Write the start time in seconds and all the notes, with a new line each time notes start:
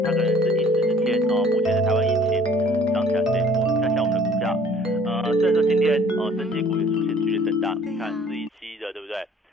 0.05 E3 B4
0.13 B4
0.20 B4
0.25 A4 B4
0.35 B4
0.42 G4 B4
0.50 B4
0.59 B4
0.64 A4 B4
0.75 B4
0.83 A3 B4
0.91 B4
0.98 B3 B4
1.06 B4
1.14 B4
1.22 A3 B4
1.29 B4
1.37 B4
1.45 A4 B4
1.52 B4
1.65 G2 E5
1.72 E5
1.77 E5
1.84 A4 E5
1.90 E5
1.96 E5
2.03 F#4 E5
2.09 E5
2.15 E5
2.22 A4 E5
2.29 E5
2.35 E5
2.46 A3 D5
2.53 D5
2.60 D5
2.66 B3 D5
2.75 D5
2.81 D5
2.87 A3 D5
2.95 D5
3.02 D5
3.06 A4 D5
3.17 D5
3.26 B2 E5
3.33 E5
3.40 E5
3.45 A3 E5
3.54 E5
3.62 D4 E5
3.69 E5
3.76 E5
3.83 A3 E5
3.90 E5
3.98 E5
4.05 F#3 E5
4.12 E5
4.19 E5
4.25 G3 E5
4.32 E5
4.45 A3 D5
4.65 F#3
4.85 A3 B4
5.05 F#3
5.25 D4 A4
5.33 A4
5.40 A4
5.47 A3 A4
5.55 A4
5.63 A4
5.67 F#3 A4
5.78 A4
5.85 G3 A4
5.94 A4
6.09 A3 F#4
6.31 F#3
6.52 E3 E4
6.60 E4
6.66 E4
6.73 A3 E4
6.80 E4
6.88 E4
6.94 D4 E4
7.02 E4
7.09 E4
7.17 A3 E4
7.23 E4
7.30 E4
7.38 D4 E4
7.45 E4
7.52 E4
7.62 E4
7.83 A3
8.05 D4
8.27 A3